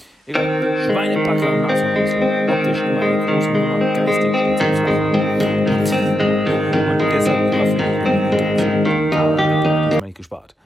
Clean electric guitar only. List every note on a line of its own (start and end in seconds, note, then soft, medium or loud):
0.35 0.63 D#3 medium
0.35 1.69 C4 medium
0.63 1.15 D#3 soft
0.89 1.42 G#3 soft
1.16 2.48 D#3 soft
1.42 1.96 G#3 soft
1.69 2.21 C4 medium
1.96 3.01 G#3 medium
2.22 2.48 C4 medium
2.48 2.74 D#3 medium
2.48 3.81 C4 medium
2.75 3.28 D#3 medium
3.02 3.54 G#3 soft
3.28 4.60 D#3 soft
3.55 4.07 G#3 medium
3.81 4.33 C4 medium
4.07 4.87 G#3 medium
4.34 5.14 C4 medium
4.60 5.66 D#3 medium
4.87 5.39 G#3 medium
5.14 5.91 C4 medium
5.40 6.18 G#3 medium
5.66 6.46 D#3 medium
5.92 7.25 C4 medium
6.20 6.99 G#3 medium
6.46 6.73 D#3 soft
6.73 7.79 D#3 medium
7.00 7.52 G#3 medium
7.27 8.05 C4 medium
7.53 8.31 G#3 medium
7.79 8.59 D#3 medium
8.06 8.90 C4 medium
8.32 8.90 G#3 medium
8.59 8.85 D#3 medium
8.86 10.00 D#3 medium
9.12 9.64 D#4 medium
9.38 10.00 G4 medium
9.65 10.00 D#4 medium
9.92 10.00 A#3 medium